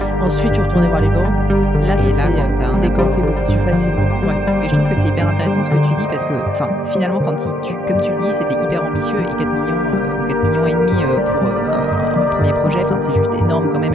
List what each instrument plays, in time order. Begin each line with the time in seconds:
Already playing: analog synth bass G1, ambient pad D3 A#3 G4, synth texture G4 D5
0.01 synth arpeggio sound G3
0.26 synth arpeggio sound D3
0.51 synth arpeggio sound G2
0.76 synth arpeggio sound F3
1.00 synth arpeggio sound G2
1.25 synth arpeggio sound G3
1.50 synth arpeggio sound G3
1.75 synth arpeggio sound D3
1.99 synth arpeggio sound G2, ambient pad C5
2.24 synth arpeggio sound F3
2.49 synth arpeggio sound G2
2.74 synth arpeggio sound G3
2.99 synth arpeggio sound G3
3.23 synth arpeggio sound D3
3.48 synth arpeggio sound G2
3.73 synth arpeggio sound F3
3.98 synth arpeggio sound G2
4.22 synth arpeggio sound G3
4.47 synth arpeggio sound G3
4.72 synth arpeggio sound D3
4.97 synth arpeggio sound G2
5.22 synth arpeggio sound G2
5.47 synth arpeggio sound G3
5.71 synth arpeggio sound D3
5.96 analog synth bass G1, synth arpeggio sound G2, ambient pad D3 A#3 G4, synth texture A#3 D6, soft synth lead D#5
6.21 synth arpeggio sound F3
6.46 synth arpeggio sound G2, soft synth lead D5
6.70 synth arpeggio sound G3
6.95 synth arpeggio sound G3, soft synth lead C5
7.20 synth arpeggio sound D3, soft synth lead A#4
7.45 synth arpeggio sound G2, soft synth lead C5
7.70 synth arpeggio sound F3, soft synth lead D5
7.94 synth arpeggio sound G2
8.19 synth arpeggio sound G3
8.44 synth arpeggio sound G3
8.69 synth arpeggio sound D3
8.94 synth arpeggio sound G2
9.18 synth arpeggio sound F3
9.43 synth arpeggio sound G2
9.68 synth arpeggio sound G3
9.93 synth arpeggio sound G3
10.18 synth arpeggio sound D3, soft synth lead A#4
10.42 synth arpeggio sound G2
10.67 synth arpeggio sound F3
10.92 synth arpeggio sound G2, soft synth lead C5
11.17 synth arpeggio sound G3, soft synth lead D5
11.42 synth arpeggio sound G3
11.66 synth arpeggio sound D3, soft synth lead D#5
11.91 synth arpeggio sound G2
12.16 synth arpeggio sound F3, soft synth lead D5
12.41 synth arpeggio sound G2
12.66 synth arpeggio sound G3, soft synth lead A#4
12.90 synth arpeggio sound G3
13.15 synth arpeggio sound G2
13.40 synth arpeggio sound G2
13.65 synth arpeggio sound D4
13.90 synth arpeggio sound G2, ambient pad A#4, soft synth lead D5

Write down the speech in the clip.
Ensuite, je suis retournée voir les banques. Là, ça s'est décanté beaucoup plus facilement. Ouais. Mais je trouve que c'est hyper intéressant ce que tu dis parce que, enfin, finalement, quand tu, comme tu le dis, c'était hyper ambitieux et 4 millions euh, ou 4 millions et demi euh, pour euh, un, premier projet, enfin, c'est juste énorme quand même.